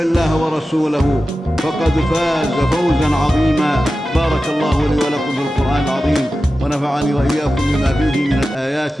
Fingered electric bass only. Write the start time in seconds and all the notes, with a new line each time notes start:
0.15 G#1
1.01 G#1
1.46 D#2
1.86 C2
2.44 muted fingered electric bass stroke
2.60 B1
2.89 C2
3.01 F#1
3.18 G1
3.29 G#1
3.75 B1
4.15 C2
4.72 G#1
5.58 G#1
6.04 D#2
6.44 C2
7.01 muted fingered electric bass stroke
7.18 B1
7.46 C2
7.57 F#1
7.73 G1
7.86 G#1
8.30 B1